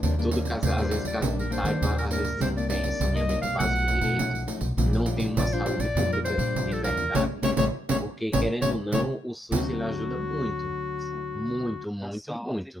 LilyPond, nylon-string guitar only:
\new Staff \with { instrumentName = "Nylon-string guitar" } { \time 4/4 \key a \phrygian \tempo 4 = 101 << { <g bes d'>16 <g bes d'>16 <g bes d'>8. <g bes d'>8. <g bes d'>8 <g bes d'>16 <g bes d'>8. <g bes d'>16 r16 | <ees bes d'>16 <ees bes d'>16 <ees bes d'>8 r16 <ees bes d'>16 <ees bes d'>8 <eis a dis'>8 <eis a dis'>16 <eis a dis'>8. <eis a dis'>16 r16 | <g d' f'>8 <g d' f'>8 r16 <g d' f'>16 <g d' f'>16 r16 <g d' f'>8. <g d' f'>8. <g d' f'>16 r16 | <g a cis'>16 r16 <g a cis'>16 <g a cis'>16 r16 <g a cis'>16 r8 <g a cis'>16 r16 <g a cis'>16 r16 <g a cis'>16 r8. |
<d fis c' ees'>1 | } \\ { ees4 bes,4 ees4 bes,4 | c4 g,4 b,4 fis,4 | bes,4 f4 bes,4 f4 | r1 |
r1 | } >> }